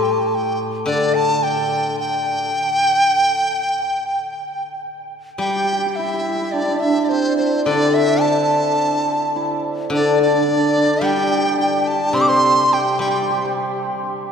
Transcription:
Already playing: guzheng A2 G3
0.03 dizi G5
0.12 dizi A5
0.20 dizi G5
0.27 dizi A5
0.35 dizi G5
0.86 guzheng D3, dizi D5
1.15 dizi A5
1.43 dizi G5
1.99 dizi G5
5.38 guzheng G3, hammered dulcimer G4, dizi G5
5.49 hammered dulcimer G4
5.56 hammered dulcimer G4
5.64 hammered dulcimer G4
5.73 hammered dulcimer G4
5.79 hammered dulcimer G4
5.86 hammered dulcimer G4
5.91 dizi G5
5.96 hammered dulcimer E4, dizi E5
6.05 hammered dulcimer E4
6.13 hammered dulcimer E4
6.21 hammered dulcimer E4
6.28 hammered dulcimer E4
6.35 hammered dulcimer E4
6.42 hammered dulcimer E4
6.52 hammered dulcimer D4, dizi D5
6.61 hammered dulcimer D4
6.68 hammered dulcimer D4
6.76 hammered dulcimer D4
6.80 hammered dulcimer D4, dizi E5
6.90 hammered dulcimer D4
6.97 hammered dulcimer D4
7.05 dizi D5
7.09 hammered dulcimer C4, dizi C5
7.37 hammered dulcimer C4, dizi C5
7.65 guzheng D3, hammered dulcimer D4, dizi D5
7.94 dizi E5
8.21 hammered dulcimer A4, dizi A5
9.36 hammered dulcimer E4
9.90 guzheng D3, hammered dulcimer D4
9.94 dizi D5
10.19 hammered dulcimer D4, dizi D5
10.27 hammered dulcimer D4
10.34 hammered dulcimer D4
10.42 hammered dulcimer D4
10.48 hammered dulcimer D4
10.56 hammered dulcimer D4
10.61 hammered dulcimer D4
10.69 hammered dulcimer D4
10.77 hammered dulcimer D4
10.85 hammered dulcimer D4
11.01 guzheng G3, hammered dulcimer G4, dizi G5
11.10 hammered dulcimer G4
11.18 hammered dulcimer G4
11.24 hammered dulcimer G4
11.31 hammered dulcimer G4
11.39 hammered dulcimer G4
11.46 hammered dulcimer G4
11.57 hammered dulcimer G4, dizi G5
11.88 dizi A5
12.13 guzheng C3, hammered dulcimer C5, dizi C6
12.21 dizi D6
12.28 hammered dulcimer C5, dizi C6
12.72 hammered dulcimer G4, dizi G5
12.99 guzheng G3, hammered dulcimer G4, dizi G5
13.07 hammered dulcimer G4
13.14 hammered dulcimer G4
13.22 hammered dulcimer G4
13.30 hammered dulcimer G4
13.38 hammered dulcimer G4
13.45 hammered dulcimer G4

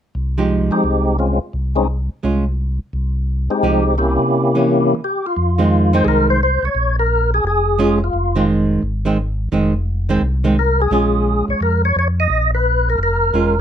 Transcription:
0.15 tonewheel organ C2
0.38 hollow-body jazz guitar F3 G#3 D#4 G4
0.71 tonewheel organ G#3 C4 D#4 G4
0.84 tonewheel organ C2
1.18 tonewheel organ G#3 C4 C#4 F4
1.53 tonewheel organ C2
1.75 tonewheel organ G#3 C4 C#4 D#4
2.23 tonewheel organ C2, hollow-body jazz guitar G#3 C#4 F4
2.93 tonewheel organ C2
3.50 tonewheel organ G#3 C4 D#4 G4
3.63 tonewheel organ C2, hollow-body jazz guitar F3 G#3 D#4 G4
3.98 tonewheel organ C3 A#3 C#4 E4 G4
4.55 hollow-body jazz guitar E3 A#3 C#4
5.04 tonewheel organ G4
5.26 tonewheel organ F4
5.37 tonewheel organ F2
5.58 hollow-body jazz guitar D#3 G#3 C4
5.93 hollow-body jazz guitar D#3 G#3 C4, tonewheel organ C5
6.05 tonewheel organ C2 G#4 A#4
6.30 tonewheel organ C5
6.43 tonewheel organ C5
6.63 tonewheel organ C2 C#5
6.75 tonewheel organ A#1
6.99 tonewheel organ A#4
7.34 tonewheel organ G#4
7.44 tonewheel organ F1 G#4
7.79 hollow-body jazz guitar G#3 C#4 F4
8.04 tonewheel organ F4
8.13 tonewheel organ F1
8.36 hollow-body jazz guitar D#3 G#3 C4
8.83 tonewheel organ G#1
9.05 hollow-body jazz guitar D#3 G#3 C4
9.52 tonewheel organ F1, hollow-body jazz guitar D#3 G#3 C4
10.09 hollow-body jazz guitar D#3 G#3 C4
10.21 tonewheel organ C2
10.44 hollow-body jazz guitar D#3 G#3 C4
10.59 tonewheel organ A#4
10.82 tonewheel organ G#4
10.91 tonewheel organ A#1, hollow-body jazz guitar G#3 C#4 F4
11.48 tonewheel organ A#1 C#5
11.60 tonewheel organ F2 A#4
11.85 tonewheel organ C#5
11.96 tonewheel organ F2 C#5
12.20 tonewheel organ D#5
12.30 tonewheel organ A#1
12.55 tonewheel organ B4
12.90 tonewheel organ A#4
12.98 tonewheel organ F1
13.03 tonewheel organ A#4
13.33 tonewheel organ E1, hollow-body jazz guitar G#3 C#4 F4

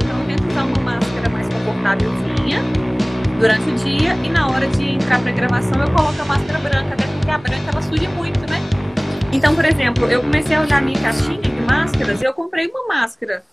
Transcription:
0.01 picked electric bass B1, kick, china
0.26 picked electric bass B1
0.38 kick
0.49 picked electric bass B1, china
0.75 picked electric bass B1, kick
1.00 picked electric bass B1, snare, china
1.25 picked electric bass B1, kick
1.49 picked electric bass B1, china
1.75 picked electric bass B1
2.00 picked electric bass B1, kick, china
2.24 picked electric bass B1
2.37 kick
2.51 picked electric bass B1, china
2.75 picked electric bass B1, kick
2.99 picked electric bass B1, snare, china
3.24 picked electric bass B1, kick
3.49 picked electric bass B1, china
3.75 picked electric bass B1
3.99 picked electric bass B1, kick, china
4.25 picked electric bass B1
4.36 kick
4.49 picked electric bass B1, china
4.73 picked electric bass B1, kick
4.99 picked electric bass B1, snare
5.12 snare
5.25 picked electric bass B1
5.37 high tom
5.49 picked electric bass B1, mid tom
5.74 picked electric bass B1, floor tom
5.87 floor tom
5.98 picked electric bass G1, kick, crash, china
6.24 picked electric bass G1
6.35 kick
6.48 picked electric bass G1, china
6.73 picked electric bass G1, kick
6.98 picked electric bass G1, snare, china
7.23 kick
7.48 picked electric bass G1, kick, china
7.73 picked electric bass G1, kick
7.97 picked electric bass G1, kick, china
8.22 picked electric bass G1
8.35 kick
8.47 picked electric bass G1, china
8.72 picked electric bass G1, kick
8.97 picked electric bass G1, snare, china
9.21 picked electric bass G1, kick
9.46 picked electric bass G1, kick, china
9.71 picked electric bass G1, kick
9.96 picked electric bass D2, kick, china
10.21 picked electric bass D2
10.33 kick
10.46 picked electric bass D2, china
10.69 picked electric bass D2, kick
10.95 picked electric bass D2, snare, china
11.20 kick
11.44 picked electric bass D2, kick, china
11.69 picked electric bass D2, kick
11.94 picked electric bass D2, kick, china

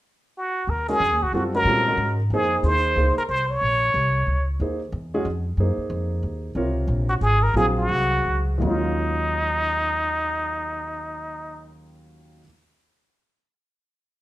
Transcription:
0.37 muted trumpet F#4
0.67 upright bass D#2, muted trumpet A#4
0.89 grand piano G#3 C#4 F#4 A#4, muted trumpet G#4
1.00 upright bass F2
1.12 upright bass D#2
1.22 upright bass C#2, muted trumpet F#4
1.33 upright bass F#2, grand piano G3 C4 F4 A4, muted trumpet F#4
1.55 grand piano G#3 C#4 F#4 A#4, muted trumpet A#4
1.65 upright bass A#2, grand piano G3 C4 F4 A4
1.88 grand piano G#3 C#4 F#4 A#4
1.97 upright bass G#2
2.30 upright bass F2, grand piano A#3 D#4 G#4 C5, muted trumpet G#4
2.63 upright bass D#2, grand piano A#3 D#4 G#4 C5, muted trumpet C5
2.96 upright bass C#2, grand piano A#3 D#4 G#4 C5
3.17 muted trumpet A#4, muted upright bass stroke
3.29 upright bass C2, muted trumpet C5
3.50 muted trumpet C#5
3.61 upright bass A#1
3.94 upright bass C2
4.27 upright bass C#2
4.60 upright bass D#2, grand piano A#3 D#4 G#4 C5
4.92 upright bass E2
5.14 grand piano G#3 C#4 F#4 G#4
5.25 upright bass F2
5.57 upright bass F#2, grand piano A#3 D#4 G#4 C5
5.78 muted upright bass stroke
5.90 upright bass F2
6.23 upright bass D#2
6.55 upright bass C#2, grand piano C3 F4 A#4 C#5
6.88 upright bass A#1
7.09 muted trumpet F#4
7.21 upright bass G#1, muted trumpet G#4
7.43 muted trumpet A#4
7.54 upright bass A#1, grand piano F#3 C4 G#4 F5, muted trumpet G#4
7.78 muted trumpet F#4
7.89 upright bass C2
8.25 upright bass C#2
8.58 grand piano D#2 D#3, upright bass D#2
8.63 grand piano F#3 G#3, muted trumpet D#4
8.67 grand piano C#4 F4

